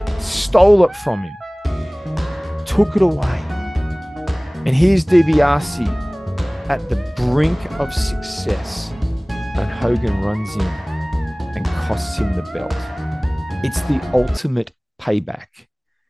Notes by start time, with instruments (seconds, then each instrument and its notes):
Already playing: analog polysynth A3 F#4 G#4 E5
0.08 analog synth bass E1, kick, snare, clap, high conga
0.21 closed hi-hat
0.33 analog synth bass F#1, closed hi-hat, muted conga
0.48 closed hi-hat, low conga
0.60 kick, crash
0.87 analog synth lead G#5
1.40 analog synth lead E5
1.65 analog synth bass D#2, analog polysynth C#4 F4 F#4 D#5, analog synth lead D#5, kick, crash, muted conga
1.80 closed hi-hat
1.92 analog synth lead C#5, closed hi-hat
2.05 analog synth bass D#3, closed hi-hat
2.18 analog synth lead C#5, kick, snare, clap, high conga
2.32 closed hi-hat
2.44 analog synth bass D#2, closed hi-hat, muted conga
2.58 closed hi-hat
2.70 analog synth bass D#2, analog synth lead D#5, kick, closed hi-hat, muted conga
2.84 closed hi-hat
2.97 analog synth bass C#2, closed hi-hat, muted conga, low conga
3.11 closed hi-hat
3.23 analog synth bass D#2, analog polysynth C#4 F4 F#4 D#5, kick, snare, clap, high conga
3.37 closed hi-hat
3.49 analog synth bass C#2, analog polysynth C#4 F4 F#4 D#5, analog synth lead F#5, closed hi-hat, high conga
3.64 closed hi-hat
3.75 analog synth bass D#2, analog polysynth C#4 D#4 F#4 D#5, kick, closed hi-hat, muted conga
3.90 closed hi-hat
4.02 closed hi-hat
4.16 analog synth bass D#3, closed hi-hat
4.28 kick, snare, clap, high conga
4.42 closed hi-hat
4.54 analog synth bass D#2, closed hi-hat
4.68 closed hi-hat, low conga
4.80 analog synth bass D#2, kick, closed hi-hat, muted conga
4.94 closed hi-hat
5.07 analog synth bass F#2, analog synth lead G#5, closed hi-hat, muted conga, low conga
5.21 closed hi-hat
5.33 analog polysynth C#4 F4 F#4 D#5, kick, snare, clap, high conga
5.48 analog synth bass C#2, closed hi-hat
5.59 analog synth bass F#1, analog polysynth C#4 F4 F#4 A#4, analog synth lead F5, closed hi-hat, high conga
5.74 analog synth bass F1, closed hi-hat
5.85 analog synth bass F#1, analog polysynth A3 F#4 G#4 E5, analog synth lead D#5, kick, closed hi-hat, muted conga
6.00 closed hi-hat
6.12 analog synth lead C#5, closed hi-hat
6.26 analog synth bass F#2, closed hi-hat
6.39 analog synth lead C#5, kick, snare, clap, high conga
6.53 closed hi-hat
6.65 analog synth bass A1, closed hi-hat, muted conga
6.79 closed hi-hat
6.91 analog synth bass A1, analog synth lead D#5, kick, closed hi-hat, muted conga
7.05 closed hi-hat
7.18 analog synth bass G#1, closed hi-hat, muted conga, low conga
7.32 closed hi-hat
7.44 analog synth bass A1, analog polysynth A3 F#4 G#4 E5, kick, snare, clap, high conga
7.59 closed hi-hat
7.70 analog synth bass E1, analog polysynth A3 F#4 G#4 C#5, analog synth lead F#5, closed hi-hat, high conga
7.85 closed hi-hat
7.96 analog synth bass F#1, analog polysynth A3 F#4 G#4 E5, kick, closed hi-hat, muted conga
8.11 closed hi-hat
8.23 closed hi-hat
8.38 analog synth bass F#2, closed hi-hat
8.50 kick, snare, clap, high conga
8.64 analog polysynth A3 G#4 C#5, closed hi-hat
8.75 analog synth bass A1, closed hi-hat, muted conga
8.90 analog polysynth A3 G#4 C#5, closed hi-hat, low conga
9.02 analog synth bass A1, kick, closed hi-hat, muted conga
9.16 closed hi-hat
9.29 analog synth bass A#1, analog polysynth A3 G#4 C#5, analog synth lead G#5, closed hi-hat, muted conga, low conga
9.43 closed hi-hat
9.55 analog polysynth A3 F#4 G#4 C#5 E5, kick, snare, high conga
9.69 analog synth bass G#1
9.81 analog synth bass B1, analog polysynth A3 F#4 G#4 E5, analog synth lead A5, mid tom, high conga
9.95 analog synth bass C#2, floor tom
10.07 analog synth bass D#2, analog polysynth C#4 F4 F#4 D#5, analog synth lead A#5, kick, closed hi-hat, muted conga
10.22 closed hi-hat
10.34 analog synth lead C#6, closed hi-hat
10.48 analog synth bass D#3, closed hi-hat
10.60 analog synth lead A#5, kick, snare, clap, high conga
10.74 closed hi-hat
10.86 analog synth bass D#2, analog synth lead A#5, closed hi-hat
11.00 closed hi-hat
11.13 analog synth bass D#2, kick, closed hi-hat, muted conga
11.26 analog synth lead G#5, closed hi-hat
11.39 analog synth bass C#2, analog synth lead G#5, closed hi-hat, muted conga, low conga
11.53 closed hi-hat
11.65 analog synth bass D#2, analog polysynth C#4 F4 F#4 C#5, analog synth lead F#5, kick, snare, clap, high conga
11.80 closed hi-hat
11.92 analog synth bass C#2, analog polysynth C#4 F4 F#4 D#5, analog synth lead F5, closed hi-hat, high conga
12.06 closed hi-hat
12.17 analog synth bass D#2, analog polysynth C#4 F4 F#4 D#5, analog synth lead D#5, kick, closed hi-hat, muted conga
12.33 closed hi-hat
12.44 analog synth lead F5, closed hi-hat
12.59 analog synth bass D#3, closed hi-hat
12.71 kick, snare, clap, high conga
12.85 closed hi-hat
12.96 analog synth bass D#2, analog synth lead F#5, closed hi-hat, muted conga
13.11 closed hi-hat, low conga
13.23 analog synth bass D#2, analog synth lead A#5, kick, closed hi-hat, muted conga
13.38 closed hi-hat
13.49 analog synth bass F#2, analog synth lead G#5, closed hi-hat, muted conga, low conga
13.64 closed hi-hat
13.76 analog polysynth C#4 F4 F#4 D#5, kick, snare, clap, high conga
13.90 analog synth bass C#2, closed hi-hat
14.02 analog synth bass F#1, analog polysynth C#4 F4 F#4 D#5, analog synth lead F5, closed hi-hat, high conga
14.16 analog synth bass F1, closed hi-hat
14.28 analog synth bass F#1, analog polysynth A3 F#4 G#4 E5, analog synth lead D#5, kick, closed hi-hat, muted conga